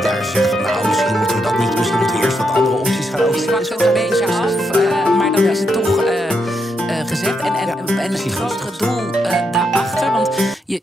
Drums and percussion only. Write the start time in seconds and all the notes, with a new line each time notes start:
0.35 shaker
0.83 shaker
0.98 shaker
1.28 shaker
1.60 shaker
1.76 shaker
2.22 shaker
2.39 shaker
2.54 shaker
2.85 shaker
3.02 shaker
3.16 shaker
3.33 shaker
3.48 shaker
3.65 shaker
3.79 shaker
4.11 shaker
4.27 shaker
4.73 shaker
4.90 shaker
5.05 shaker
5.37 shaker
5.53 shaker
5.68 shaker
5.84 shaker
5.99 shaker
6.17 shaker
6.31 shaker
6.62 shaker
6.78 shaker
7.24 shaker
7.41 shaker
7.56 shaker
7.88 shaker
8.04 shaker
8.19 shaker
8.35 shaker
8.51 shaker
8.67 shaker
8.82 shaker
9.13 shaker
9.30 shaker
9.76 shaker
9.93 shaker
10.38 shaker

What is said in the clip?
daar zegt van... nou, misschien moeten we dat niet, misschien moeten we eerst wat andere opties gaan overleggen. Die zwakt het een beetje af, uh, maar dan ja. is het toch uh, uh, gezegd. En, en, ja, en precies, het grotere doel daarachter, want je,